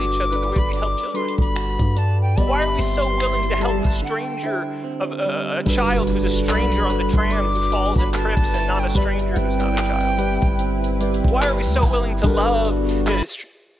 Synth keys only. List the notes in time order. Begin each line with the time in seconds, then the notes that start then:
Already playing: G3 D4 F#4 A4 B4
0.31 G3 D4 F#4 A4
0.35 D5
1.13 G3 D4 F#4 A4
1.17 B4
2.37 G3 B3 G4 D5
2.41 D#5
2.47 E5
3.60 G3 G4 B4 D5
3.64 E5
4.42 D3 D4 G4 C5
4.46 E5
5.65 G3 D4 F#4 A4
5.69 B4
6.89 G3 D4 F#4 A4
6.93 B4
8.94 G3 G4 B4 D5
8.98 E5
9.59 G3 G4 B4 D5
9.64 G5
10.17 G3 G4 B4 D5
10.22 G5
10.99 G3 G4 B4 D5
11.03 G5
12.23 G3 D4 F#4 A4
12.27 A#4
12.34 B4